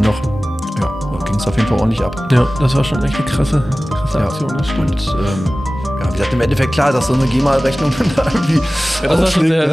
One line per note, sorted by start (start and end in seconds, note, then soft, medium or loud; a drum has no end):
0.00 0.22 C2 loud
0.00 0.22 C3 loud
0.00 0.41 D#3 medium
0.00 0.61 G3 medium
0.00 0.80 C4 medium
0.00 0.82 C4 medium
0.00 0.78 D#4 medium
0.00 0.78 C5 medium
0.00 0.80 G5 medium
0.00 closed hi-hat medium
0.04 0.82 C5 loud
0.04 0.78 C5 medium
0.04 0.78 C6 medium
0.04 clap loud
0.23 0.44 G2 loud
0.23 0.81 C3 medium
0.23 kick loud
0.23 closed hi-hat medium
0.43 0.61 D#2 loud
0.43 0.81 D#3 medium
0.43 0.61 D6 medium
0.43 closed hi-hat medium
0.62 0.82 G3 medium
0.62 0.81 C6 medium
0.62 closed hi-hat medium
0.67 closed hi-hat medium
0.72 closed hi-hat medium
0.77 closed hi-hat medium
0.82 1.47 G1 loud
0.82 1.77 G2 loud
0.82 2.35 G3 medium
0.82 2.35 G4 medium
0.82 2.35 B4 medium
0.82 0.98 D5 medium
0.82 2.35 F5 loud
0.82 1.55 B5 loud
0.82 0.97 D6 loud
0.82 kick loud
0.82 closed hi-hat medium
1.01 1.97 D3 medium
1.01 1.17 C5 medium
1.01 1.17 C6 medium
1.01 closed hi-hat medium
1.20 2.16 F3 medium
1.20 1.36 D5 medium
1.20 1.36 D6 medium
1.20 closed hi-hat soft
1.27 closed hi-hat medium
1.33 closed hi-hat medium
1.40 2.36 G3 medium
1.40 1.56 D#5 medium
1.40 1.55 D#6 medium
1.40 closed hi-hat medium
1.46 1.70 G1 loud
1.46 kick medium
1.46 closed hi-hat medium
1.53 closed hi-hat soft
1.59 2.36 B3 loud
1.59 1.96 D5 medium
1.59 1.95 D6 medium
1.59 clap loud
1.59 closed hi-hat medium
1.69 1.78 D2 loud
1.78 1.97 G1 loud
1.78 2.37 G2 medium
1.78 kick loud
1.78 closed hi-hat medium
1.98 2.16 G1 loud
1.98 2.37 D3 medium
1.98 2.14 D#5 medium
1.98 2.16 C6 medium
1.98 2.13 D#6 medium
1.98 kick loud
1.98 closed hi-hat medium
2.17 2.36 F3 medium
2.17 2.33 F5 medium
2.17 2.36 D6 medium
2.17 2.33 F6 medium
2.17 closed hi-hat medium
2.36 2.92 G#1 loud
2.36 3.32 G#2 loud
2.36 5.43 G#3 medium
2.36 6.97 D#4 medium
2.36 5.43 G#4 medium
2.36 5.43 C5 medium
2.36 2.53 D5 medium
2.36 3.10 C6 loud
2.36 2.52 D6 loud
2.36 kick loud
2.36 closed hi-hat medium
2.55 3.52 C3 medium
2.55 2.72 C5 medium
2.55 2.71 C6 medium
2.55 closed hi-hat medium
2.75 3.70 D#3 medium
2.75 2.91 D#5 medium
2.75 2.91 D#6 medium
2.75 closed hi-hat medium
2.94 3.13 G#1 loud
2.94 3.91 G#3 medium
2.94 3.11 F5 medium
2.94 3.10 F6 medium
2.94 kick medium
2.94 closed hi-hat soft
3.01 closed hi-hat medium
3.07 closed hi-hat medium
3.14 4.11 C4 loud
3.14 3.88 D5 medium
3.14 3.87 D6 medium
3.14 clap loud
3.14 closed hi-hat medium
3.33 3.70 G#1 loud
3.33 3.90 G#2 medium
3.33 kick loud
3.33 closed hi-hat medium
3.52 4.10 C3 medium
3.52 3.71 D#6 medium
3.52 closed hi-hat medium
3.72 4.29 D#3 medium
3.72 3.90 D6 medium
3.72 closed hi-hat medium
3.77 closed hi-hat medium
3.82 closed hi-hat medium
3.86 closed hi-hat medium
3.91 4.22 G#1 loud
3.91 4.86 G#2 loud
3.91 4.07 D#5 medium
3.91 4.65 C6 loud
3.91 4.07 D#6 loud
3.91 kick loud
3.91 closed hi-hat medium
4.11 5.05 C3 medium
4.11 4.27 D5 medium
4.11 4.26 D6 medium
4.11 closed hi-hat medium
4.20 4.29 D#2 loud
4.30 5.26 D#3 medium
4.30 4.46 D#5 medium
4.30 4.46 D#6 medium
4.30 closed hi-hat medium
4.40 closed hi-hat medium
4.49 5.46 G#3 medium
4.49 4.65 F5 medium
4.49 4.65 F6 medium
4.49 closed hi-hat medium
4.59 4.87 G#1 loud
4.59 kick loud
4.68 5.46 C4 loud
4.68 5.05 D#5 medium
4.68 5.05 D#6 medium
4.68 clap loud
4.68 closed hi-hat medium
4.88 5.07 G#1 loud
4.88 5.46 G#2 medium
4.88 kick loud
4.88 closed hi-hat medium
5.07 5.26 G#1 loud
5.07 5.45 C3 medium
5.07 5.44 D5 medium
5.07 5.26 D6 medium
5.07 5.44 D6 medium
5.07 kick loud
5.07 closed hi-hat medium
5.27 5.46 D#3 medium
5.27 5.45 D#6 medium
5.27 open hi-hat medium
5.46 6.02 C2 loud
5.46 6.41 C3 medium
5.46 6.99 C3 medium
5.46 6.99 C4 medium
5.46 6.99 G4 medium
5.46 5.62 C5 medium
5.46 5.62 C6 loud
5.46 6.20 C6 loud
5.46 kick loud
5.46 closed hi-hat medium
5.65 6.61 D#3 medium
5.65 5.81 B5 medium
5.65 5.82 B6 medium
5.65 closed hi-hat medium
5.84 6.80 G3 medium
5.84 6.01 D5 medium
5.84 6.00 D6 medium
5.84 closed hi-hat medium
6.04 6.41 C2 loud
6.04 7.01 C4 medium
6.04 6.20 D#5 medium
6.04 6.20 D#6 medium
6.04 kick medium
6.04 closed hi-hat soft
6.11 closed hi-hat medium
6.17 closed hi-hat medium
6.23 7.01 C5 loud
6.23 6.97 C5 medium
6.23 6.97 C6 medium
6.23 clap loud
6.23 closed hi-hat medium
6.42 6.64 G2 loud
6.42 7.01 C3 medium
6.42 kick loud
6.42 closed hi-hat medium
6.62 6.81 D#2 loud
6.62 7.01 D#3 medium
6.62 6.81 D6 medium
6.62 closed hi-hat medium
6.82 7.01 G3 medium
6.82 7.00 C6 medium
6.82 closed hi-hat medium
6.86 closed hi-hat medium
6.91 closed hi-hat medium
6.96 closed hi-hat soft
7.01 8.13 G1 loud
7.01 7.97 G2 loud
7.01 8.54 G3 medium
7.01 8.54 D4 medium
7.01 8.54 B4 medium
7.01 7.17 D5 medium
7.01 8.54 F5 loud
7.01 7.74 B5 loud
7.01 7.17 D6 loud
7.01 kick loud
7.01 snare medium
7.01 closed hi-hat medium
7.07 snare medium
7.14 snare medium
7.20 8.16 D3 medium
7.20 7.36 C5 medium
7.20 7.36 C6 medium
7.20 snare medium
7.20 closed hi-hat medium
7.27 snare medium
7.33 snare medium
7.40 8.35 F3 medium
7.40 7.56 D5 medium
7.40 7.55 D6 medium
7.40 snare medium
7.40 closed hi-hat soft
7.46 snare medium
7.46 closed hi-hat medium
7.53 snare medium
7.53 closed hi-hat medium
7.59 8.56 G3 medium
7.59 7.75 D#5 medium
7.59 7.75 D#6 medium
7.59 snare medium
7.59 closed hi-hat medium
7.65 snare medium
7.65 closed hi-hat medium
7.72 snare medium
7.72 closed hi-hat soft
7.78 8.56 B3 loud
7.78 8.15 D5 medium
7.78 8.15 D6 medium
7.78 snare medium
7.78 closed hi-hat medium
7.85 snare medium
7.91 snare medium
7.98 8.56 G2 medium
7.98 snare medium
7.98 closed hi-hat medium
8.04 snare loud
8.11 snare medium
8.17 8.36 G1 loud
8.17 8.56 D3 medium
8.17 8.33 D#5 medium
8.17 8.35 C6 medium
8.17 8.33 D#6 medium
8.17 kick loud
8.17 snare loud
8.17 closed hi-hat medium
8.24 snare medium
8.30 snare loud
8.36 8.56 F3 medium
8.36 8.53 F5 medium
8.36 8.55 D6 medium
8.36 8.52 F6 medium
8.36 snare medium
8.36 closed hi-hat medium
8.43 snare loud
8.49 snare loud
8.56 9.12 G#1 loud
8.56 8.72 D5 medium
8.56 8.71 D6 medium
8.56 kick loud
8.56 closed hi-hat medium
8.56 downlifter medium
8.75 8.91 C5 medium
8.75 8.91 C6 medium
8.75 closed hi-hat medium
8.95 9.11 D#5 medium
8.95 9.10 D#6 medium
8.95 closed hi-hat medium
9.14 9.32 G#1 loud
9.14 9.30 F5 medium
9.14 9.29 F6 medium
9.14 kick medium
9.14 closed hi-hat soft
9.20 closed hi-hat medium
9.27 closed hi-hat medium
9.33 9.42 D5 medium
9.33 9.42 D6 medium
9.33 clap loud
9.33 closed hi-hat medium